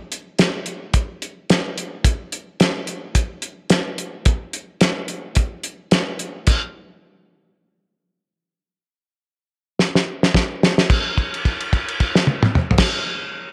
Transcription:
0.12 closed hi-hat medium
0.39 snare loud
0.39 closed hi-hat medium
0.66 closed hi-hat medium
0.94 kick medium
0.94 closed hi-hat medium
1.22 closed hi-hat medium
1.50 snare loud
1.50 closed hi-hat medium
1.78 closed hi-hat medium
2.04 kick loud
2.04 closed hi-hat medium
2.32 closed hi-hat medium
2.60 snare loud
2.60 closed hi-hat medium
2.87 closed hi-hat medium
3.15 kick medium
3.15 closed hi-hat medium
3.42 closed hi-hat medium
3.70 snare loud
3.70 closed hi-hat medium
3.98 closed hi-hat medium
4.25 kick loud
4.25 closed hi-hat medium
4.53 closed hi-hat medium
4.81 snare loud
4.81 closed hi-hat medium
5.08 closed hi-hat medium
5.35 kick medium
5.35 closed hi-hat medium
5.64 closed hi-hat medium
5.91 snare loud
5.91 closed hi-hat medium
6.19 closed hi-hat medium
6.47 kick loud
6.47 closed hi-hat medium
6.47 crash medium
9.79 snare medium
9.95 snare medium
10.23 snare medium
10.34 kick medium
10.34 snare medium
10.63 snare loud
10.78 snare medium
10.90 kick loud
10.90 crash medium
11.18 kick medium
11.18 crash soft
11.34 crash soft
11.45 kick medium
11.45 crash soft
11.60 crash soft
11.73 kick medium
11.73 crash medium
11.88 crash soft
12.00 kick medium
12.00 crash medium
12.15 snare medium
12.27 high tom medium
12.43 mid tom loud
12.55 mid tom medium
12.71 floor tom loud
12.78 kick loud
12.78 snare loud
12.78 crash loud

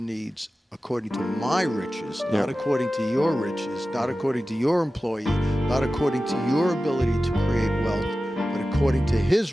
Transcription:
1.11 3.15 G3 medium
1.11 3.16 D4 medium
1.15 3.17 F4 medium
1.15 3.19 A4 medium
1.20 3.20 A#3 medium
1.50 2.14 A4 medium
2.20 2.35 D5 medium
2.55 3.25 C5 medium
3.16 5.21 G3 soft
3.16 5.23 D4 soft
3.21 5.24 F4 soft
3.21 4.60 A#4 medium
3.21 5.25 A5 soft
3.26 5.26 C5 soft
5.26 5.93 G1 medium
5.26 6.18 G3 medium
5.26 7.34 G3 medium
5.26 6.19 D4 medium
5.26 6.19 F4 medium
5.26 5.95 A4 medium
5.26 6.20 A4 medium
5.30 6.20 A#3 medium
5.62 6.31 F4 soft
5.62 6.00 A4 medium
5.96 6.69 G4 medium
5.96 7.34 A4 medium
5.96 muted fingered electric bass stroke soft
6.29 7.21 G3 medium
6.29 7.22 D4 soft
6.29 6.49 D#4 soft
6.29 7.23 F4 soft
6.29 7.23 A4 medium
6.34 7.24 A#3 medium
6.49 6.99 F4 soft
6.65 8.72 A#3 medium
6.65 7.38 F4 medium
7.00 7.32 F1 medium
7.00 7.68 F4 medium
7.33 8.00 G1 medium
7.33 8.25 G3 medium
7.33 9.31 G3 medium
7.33 8.26 D4 medium
7.33 8.27 F4 medium
7.33 8.02 A4 medium
7.33 9.08 A#4 medium
7.33 8.27 A5 medium
7.38 8.28 C5 medium
7.69 8.37 F4 medium
8.03 9.31 A4 medium
8.03 muted fingered electric bass stroke soft
8.36 9.29 G3 medium
8.36 9.29 D4 medium
8.36 9.06 F4 medium
8.36 9.30 F4 medium
8.36 9.30 A5 medium
8.41 9.31 A#3 medium
8.73 9.04 D2 medium
8.73 9.31 A#3 soft
9.07 9.31 F1 medium
9.07 9.31 F4 soft

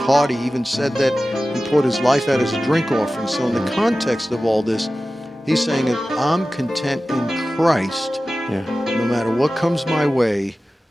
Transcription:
0.00 0.71 C3 medium
0.00 0.13 G3 medium
0.00 0.31 A#3 medium
0.00 0.30 D#4 medium
0.00 0.31 G#4 medium
0.14 0.25 A#3 medium
0.33 0.59 A#3 medium
0.33 0.59 D#4 soft
0.33 0.59 G#4 medium
0.73 1.50 A#2 medium
0.73 1.29 G#3 medium
0.73 1.29 D4 medium
0.73 1.29 E4 medium
0.95 1.13 C5 medium
1.16 1.34 A#4 medium
1.31 1.88 G#3 medium
1.31 1.88 D4 medium
1.31 1.89 E4 medium
1.31 1.53 G4 medium
1.50 2.28 F3 medium
1.54 1.72 G#4 medium
1.73 1.92 C4 soft
1.92 2.17 G#3 medium
1.92 2.18 D4 medium
1.92 2.18 E4 medium
1.92 2.12 F4 medium
2.12 2.31 G#4 medium
2.31 3.08 A2 medium
2.31 2.48 G3 medium
2.31 2.48 C4 medium
2.31 2.49 E4 medium
2.31 2.51 G4 medium
2.52 2.88 G3 medium
2.52 2.88 C4 medium
2.52 2.88 E4 medium
2.52 2.71 F4 medium
2.73 2.91 E4 medium
2.92 3.48 G3 medium
2.92 3.48 C4 medium
2.92 3.10 D4 medium
2.92 3.48 E4 medium
3.12 3.89 E3 medium
3.12 3.31 C4 medium
3.32 3.50 C#4 medium
3.51 3.89 G3 soft
3.51 3.89 C4 medium
3.51 3.71 D4 medium
3.51 3.89 E4 medium
3.72 4.26 D#4 medium
3.91 4.68 F2 medium
3.91 4.16 D#3 soft
3.91 4.16 A3 medium
3.91 4.16 D4 medium
4.31 4.67 D#3 medium
4.31 4.67 A3 medium
4.31 4.67 D4 medium
4.71 5.48 C3 medium
4.71 5.47 D#3 medium
4.71 5.47 A3 medium
4.71 5.47 D4 medium
5.50 6.27 A#3 medium
5.50 5.61 D4 medium
5.50 5.61 A4 medium
5.50 5.62 C5 medium
5.68 5.88 F3 medium
5.68 6.05 D4 medium
5.68 6.05 A4 medium
5.68 6.05 C5 medium
5.92 6.09 A3 medium
6.09 6.65 D4 medium
6.09 6.64 D4 medium
6.09 6.65 A4 medium
6.09 6.65 C5 medium
6.29 7.06 F3 medium
6.68 6.95 D4 medium
6.68 6.95 A4 medium
6.68 6.95 C5 medium
7.09 7.86 E3 medium
7.09 7.20 C4 medium
7.09 7.27 D4 medium
7.09 7.20 D4 medium
7.09 7.20 G#4 medium
7.28 7.64 C4 medium
7.28 7.64 D4 medium
7.28 7.83 E4 medium
7.28 7.65 G#4 medium
7.67 8.23 D4 medium
7.67 8.24 G#4 medium
7.89 8.24 C4 medium
8.25 8.64 C4 soft
8.25 8.65 D4 soft
8.25 8.46 E4 medium
8.25 8.65 G#4 medium
8.66 9.44 A3 medium
8.66 8.82 C4 medium
8.66 8.85 C4 medium
8.66 8.83 G4 medium
8.66 8.83 B4 medium
8.86 9.22 C4 soft
8.86 9.41 E4 medium
8.86 9.23 G4 medium
8.86 9.23 B4 medium
9.27 9.82 C4 medium
9.27 9.82 G4 soft
9.27 9.82 B4 medium
9.47 10.23 E3 medium
9.47 9.83 C4 medium
9.86 10.12 C4 medium
9.86 10.05 E4 medium
9.86 10.12 G4 medium
9.86 10.12 B4 medium

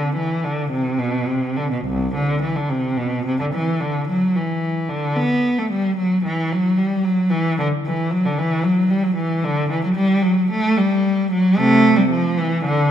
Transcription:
0.00 0.15 D3 medium
0.16 0.43 E3 medium
0.44 0.71 D3 medium
0.71 0.98 C3 medium
0.98 1.27 B2 medium
1.25 1.55 C3 medium
1.56 1.71 D3 medium
1.71 1.86 B2 soft
1.85 2.14 C2 medium
2.15 2.42 D3 medium
2.42 2.56 E3 medium
2.56 2.70 D3 medium
2.70 2.98 C3 medium
2.98 3.26 B2 medium
3.26 3.39 C3 medium
3.39 3.45 D3 medium
3.54 3.81 E3 medium
3.81 4.09 D3 medium
4.08 4.36 F#3 medium
4.36 4.90 E3 medium
4.89 5.16 D3 medium
5.16 5.57 B3 medium
5.58 5.71 A3 medium
5.72 5.98 G3 medium
5.97 6.24 F#3 medium
6.25 6.51 E3 medium
6.52 6.78 F#3 medium
6.78 7.04 G3 medium
7.04 7.31 F#3 medium
7.30 7.58 E3 medium
7.59 7.67 D3 medium
7.86 8.12 E3 medium
8.11 8.24 F#3 medium
8.25 8.38 D3 medium
8.38 8.65 E3 medium
8.63 8.90 F#3 medium
8.90 9.04 G3 medium
9.03 9.17 F#3 medium
9.16 9.42 E3 medium
9.44 9.70 D3 medium
9.70 9.83 E3 medium
9.83 9.89 F#3 medium
9.95 10.22 G3 medium
10.22 10.50 F#3 medium
10.51 10.77 A3 medium
10.78 11.32 G3 medium
11.32 11.57 F#3 medium
11.57 11.94 C3 medium
11.57 11.97 A3 medium
11.96 12.10 G3 medium
12.11 12.37 F3 medium
12.37 12.65 E3 medium
12.65 12.91 D3 medium

